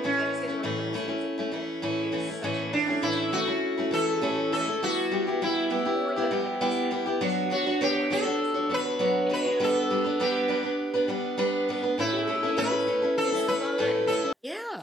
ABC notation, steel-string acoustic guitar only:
X:1
M:4/4
L:1/16
Q:1/4=100
K:Amix
V:1 name="Steel-string acoustic guitar"
[A,,E,A,CE]3 [A,CE] [A,,E,A,CE]2 [E,A,CE] [A,CE]2 [A,CE] [E,A,CE]2 [A,,E,A,CE]2 [E,A,CE] [A,CE] | [A,,E,A,CE]2 [E,A,CE] [A,CE] [A,,E,A,CE]2 [E,A,CE] [A,CE]2 [A,CE] [E,A,CE]2 [A,,E,A,CE]2 [E,A,CE] [A,CE] | [G,B,E]2 [G,B,EG] [B,EG] [G,B,EG]2 [G,B,EG] [B,EG]2 [B,EG] [G,B,EG]2 [G,B,EG]2 [G,B,EG] [B,EG] | [F,B,DFc]2 [B,DFc] [DFc] [B,Dc]2 [B,DFc] [DFc]2 [DFc] [B,DFc]2 [F,B,DFc]2 [B,DFc] [DFc] |
[G,B,DB]2 [G,B,DB] [B,DB] [G,B,DB]2 [G,B,DB] [B,DB]2 [B,DB] [G,B,DB]2 [G,B,DB]2 [G,B,DB] [B,DB] | [A,,A,CEA]2 [A,CEA] [CEA] [A,,A,CEA]2 [A,CEA] [CEA]2 [CEA] [A,CEA]2 [A,,A,CEA]2 [A,CEA] [CEA] |]